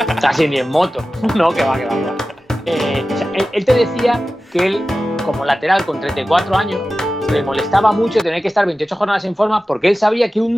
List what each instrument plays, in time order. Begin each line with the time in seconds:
0.07 nylon-string guitar A2 F4, cajon bass
0.24 nylon-string guitar G4
0.38 nylon-string guitar E3 F4, cajon slap
0.56 nylon-string guitar G4
0.73 nylon-string guitar A4
0.84 nylon-string guitar E2, cajon slap
0.99 nylon-string guitar B2, cajon bass
1.14 nylon-string guitar A2, cajon bass
1.29 muted nylon-string guitar stroke, cajon bass, cajon slap
1.50 nylon-string guitar B2 D3 G3 B3 G4
1.54 nylon-string guitar B2 D3 G3 B3 G4
1.58 nylon-string guitar G2 B2 D3 G3 B3 G4, cajon slap
1.74 nylon-string guitar D3 G3 B3 G4, cajon bass
1.90 nylon-string guitar G2 B2 D3 G3 B3 G4
2.03 nylon-string guitar D3 G3 B3 G4, cajon slap
2.19 muted nylon-string guitar stroke, cajon slap
2.35 cajon slap
2.50 muted nylon-string guitar stroke, cajon bass
2.67 nylon-string guitar B2 D3 G3 B3 G4
2.71 nylon-string guitar B2 D3 G3 B3 G4
2.76 nylon-string guitar B2 D3 G3 B3 G4
2.80 nylon-string guitar G2 B2 D3 G3 B3 G4, cajon slap
2.94 nylon-string guitar D3 G3 B3 G4, cajon bass
3.09 nylon-string guitar G2 B2 D3 G3 B3 G4
3.24 nylon-string guitar D3 G3 B3 G4, cajon slap
3.39 muted nylon-string guitar stroke, cajon slap
3.55 cajon slap
3.68 nylon-string guitar A2 E3 A3 C4 E4, cajon bass
3.98 nylon-string guitar E3 A3 C4 E4, cajon slap
4.13 nylon-string guitar A3 C4 E4, cajon bass
4.27 muted nylon-string guitar stroke
4.59 cajon slap
4.73 nylon-string guitar A3 C4 E4
4.88 nylon-string guitar E2 B2 E3 G#3 B3 E4, cajon bass, cajon slap
5.19 nylon-string guitar E3 G#3 B3 E4, cajon slap
5.34 nylon-string guitar E3 G#3 B3 E4, cajon bass
5.49 muted nylon-string guitar stroke
5.79 cajon slap
5.93 nylon-string guitar E3 G#3 B3 E4
6.09 nylon-string guitar G2, cajon bass, cajon slap
6.27 nylon-string guitar G4
6.39 nylon-string guitar D3, cajon slap
6.53 nylon-string guitar A4, cajon bass
6.72 nylon-string guitar B4
6.84 nylon-string guitar D3, cajon slap
6.90 nylon-string guitar G4
6.99 nylon-string guitar A4, cajon slap
7.22 nylon-string guitar G4
7.29 nylon-string guitar G2, cajon bass
7.45 nylon-string guitar B3
7.55 nylon-string guitar D3 A4
7.59 cajon slap
7.74 nylon-string guitar G4, cajon bass
7.91 nylon-string guitar E4
8.04 nylon-string guitar D3 F4, cajon slap
8.20 cajon slap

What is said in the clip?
casi ni en moto. No, que va, que va, que va. Eh, o sea, él, él te decía que él, como lateral con 34 años, Sí. le molestaba mucho tener que estar 28 jornadas en forma porque él sabía que un